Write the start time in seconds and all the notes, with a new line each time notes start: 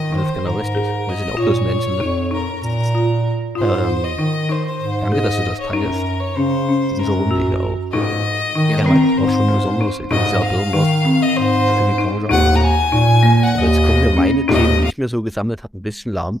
Already playing: D#3 D#5
0.12 D#4
0.17 C5
0.44 G#2 A#4
0.75 G#4
1.09 D#5
1.37 A#2 F4 C#5
2.00 F2 D#4
2.31 D#4 A#4
2.62 A#2 A#4
2.95 F4
3.55 G#2 F4 C5
4.04 D#5
4.18 D#3 D#4
4.49 D#4 C5
4.66 C5
4.80 G#2
5.12 G#4 D#5
5.60 C#5
5.73 F#2 D#4 A#4
6.20 C#5
6.36 C#3 C#4 C5
6.69 C#4
6.99 F#2 A#4
7.31 F#4
7.92 G#2 D#4 D#5, frame drum
8.55 D#3 D#4
8.86 C4 A#4, frame drum
9.17 G#2 C5, frame drum
9.48 frame drum
9.81 D#4
10.11 G#2 D#4 D#5, frame drum
10.43 F5
10.73 D#3 D#4
11.05 C4, frame drum
11.22 D#5
11.36 G#2 C5, frame drum
11.68 frame drum
11.98 D#4, frame drum
12.29 D#2 D#4 F#5, frame drum
12.56 A#5
12.64 G#5
12.92 A#2 D#4
13.23 A#3, frame drum
13.43 F#5
13.55 D#2 D#5, frame drum
13.86 frame drum
14.17 C#4, frame drum
14.48 D#2 D#4, frame drum
14.52 D#5
14.84 F5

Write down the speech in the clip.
Alles genau richtig. Wir sind auch bloß Menschen, ne? Ähm, danke, dass du das teilst. In dieser Runde hier auch. Ja, weil das war schon besonders, dieses Jahr besonders für die Branche auch, ne? Ja, jetzt kommen mir meine Themen, die ich mir so gesammelt habe, ein bisschen lahm